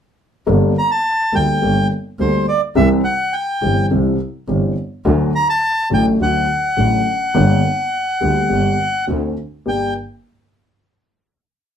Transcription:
0.46 G1 G2 G3 A#3 D4 A4
0.78 A#5
0.91 A5
1.32 D2 D3 G3 A#3 D4 A4 G5
1.62 G1 G2 G3 A#3 D4 A4
2.19 D2 D3 G3 A#3 D4 A4 C5
2.49 D5
2.75 C2 C3 E3 G3 C4 G4 E5
3.04 F#5
3.33 G5
3.62 G1 G2 E3 G3 C4 G4
3.90 C2 C3 E3 G3 C4 G4
4.47 G1 G2 E3 G3 C4 G4
5.05 D2 D3 F#3 A3 F#4
5.35 A#5
5.50 A5
5.90 A1 A2 D3 F#3 A3 F#4 G5
6.19 D2 D3 F#3 A3 F#4 F#5
6.77 A1 A2 D3 F#3 A3 F#4
7.34 G1 G2 D3 G3 A#3 G4
8.20 D2 D3 G3 A#3 G4
8.49 G1 G2 D3 G3 A#3 G4
9.07 D2 D3 A3 C4 F#4
9.66 G1 G2 A#3 D4 G4 G5

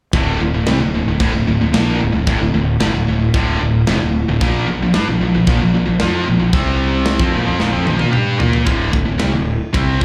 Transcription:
0.13 D1 D2 A2 D3, kick, crash
0.41 D1 D2 A2
0.54 D1 D2 A2
0.66 C2 C3 G3, snare, crash
0.80 D1 D2 A2
0.94 D1 D2 A2
1.07 D1 D2 A2
1.20 D1 D2 A2, kick, crash
1.33 D1 D2 A2
1.46 D1 D2 A2
1.61 D1 D2 A2
1.73 A#1 A#2 F3 A#3, snare, crash
2.00 D1 D2 A2
2.12 D1 D2 A2
2.27 D1 D2 A2, kick, crash
2.40 D1 D2 A2
2.53 D1 D2 A2
2.80 G1 G2 D3, snare, crash
2.94 D1 D2 A2
3.08 D1 D2 A2
3.34 D1 D2 A2 D3, kick, crash
3.60 D1 D2 A2
3.87 F1 F2 C3, snare, crash
4.01 D1 D2 A2
4.28 D1 D2 A2
4.41 A#1 A#2 F3 A#3, kick, crash
4.68 A#1 A#2 F3
4.82 A#1 A#2 F3
4.94 G2 G3 D4, snare, crash
5.08 A#1 A#2 F3
5.21 A#1 A#2 F3
5.35 A#1 A#2 F3
5.47 A#1 A#2 F3, kick, crash
5.61 A#1 A#2 F3
5.74 A#1 A#2 F3
5.86 A#1 A#2 F3
6.00 F2 F3 C4 F4, snare, crash
6.26 A#1 A#2 F3
6.40 A#1 A#2 F3
6.53 C2 C3 G3 C4, kick, crash
7.05 snare, crash
7.20 F2 F3 C4, kick
7.32 A#1 A#2 F3
7.46 F2 F3 C4
7.58 A#1 A#2 F3, snare
7.72 F2 F3 C4
7.85 A#1 A#2 F3, high tom
7.98 A#3 F4, high tom
8.03 A#2
8.12 G3 D4 G4, mid tom
8.16 G2
8.39 A#2 A#3 F4 A#4, floor tom
8.53 floor tom
8.66 D1 D2 A2 D3, kick, ride bell
8.93 D1 D2 A2, kick
9.06 D1 D2 A2
9.18 C2 C3 G3, snare, ride bell
9.33 D1 D2 A2
9.73 C2 C3 G3 C4, kick, ride bell
10.00 D2

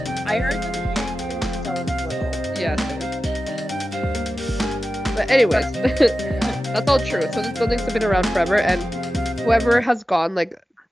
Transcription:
0.06 F2 F3 F4 G#4 C5 G5, closed hi-hat
0.17 closed hi-hat
0.28 F3 C5 F5, closed hi-hat
0.40 F1
0.51 G#3, closed hi-hat
0.62 closed hi-hat
0.74 F3 F5, closed hi-hat
0.85 F1
0.96 F2 G#5, snare, clap, closed hi-hat
1.08 closed hi-hat
1.19 C2 G5, closed hi-hat
1.30 closed hi-hat
1.42 F1 F3, snare, clap, closed hi-hat
1.53 closed hi-hat
1.65 C3 F5, closed hi-hat
1.76 closed hi-hat
1.87 C2 C3 G3 D#4 C5 F5, closed hi-hat
1.98 closed hi-hat
2.10 C3 G3 C5 D#5, closed hi-hat
2.22 C2
2.33 C4, closed hi-hat
2.44 G2, closed hi-hat
2.56 G3 D5, closed hi-hat
2.67 C2
2.77 C3 G5, snare, clap, closed hi-hat
2.90 closed hi-hat
3.01 C5 F5, closed hi-hat
3.12 closed hi-hat
3.24 C2 G3 D#5, closed hi-hat
3.35 closed hi-hat
3.46 D#3 D5, closed hi-hat
3.58 closed hi-hat
3.69 G2 G4 A#4 D5 G5, closed hi-hat
3.80 closed hi-hat
3.92 G3 C5 F5, closed hi-hat
4.03 D2
4.15 A#3, closed hi-hat
4.26 closed hi-hat
4.37 G3 A#4, open hi-hat
4.49 G1
4.60 G2 G#5, snare, clap, closed hi-hat
4.71 closed hi-hat
4.83 G5, closed hi-hat
4.94 closed hi-hat
5.05 G1 G3, snare, clap, closed hi-hat
5.17 closed hi-hat
5.28 D3 F5, closed hi-hat
5.40 closed hi-hat
5.51 C2 C3 D#4 C5 F5, closed hi-hat
5.62 closed hi-hat
5.74 G3 C5 D#5, closed hi-hat
5.85 C2
5.96 C4, closed hi-hat
6.08 closed hi-hat
6.19 D#2 G3 D5, closed hi-hat
6.31 C2
6.42 C3 G5, snare, clap, closed hi-hat
6.53 C3, closed hi-hat
6.64 C5 F5, closed hi-hat
6.76 closed hi-hat
6.87 C2 G3 D#5, closed hi-hat
6.99 closed hi-hat
7.10 D#3 D5, closed hi-hat
7.21 closed hi-hat
7.33 F2 F3 F4 G#4 G5, closed hi-hat
7.44 closed hi-hat
7.55 F3 C5 F5, closed hi-hat
7.67 F1
7.78 G#3, closed hi-hat
7.89 closed hi-hat
8.01 F3 F5, closed hi-hat
8.12 F1
8.23 F2 G#5, snare, clap, closed hi-hat
8.35 closed hi-hat
8.46 C2 G5, closed hi-hat
8.58 closed hi-hat
8.69 F1 F3, snare, clap, closed hi-hat
8.81 closed hi-hat
8.92 C3 F5, closed hi-hat
9.03 closed hi-hat
9.14 C2 C3 G3 D#4 F5, closed hi-hat
9.26 closed hi-hat
9.37 C3 G3 C5 D#5, closed hi-hat
9.49 C2
9.60 C4, closed hi-hat
9.71 G2, closed hi-hat

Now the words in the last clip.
I heard the gang thing since I was little. Yeah, same. But anyways, Yeah. Um, that's all true. So this building's been around forever and whoever has gone like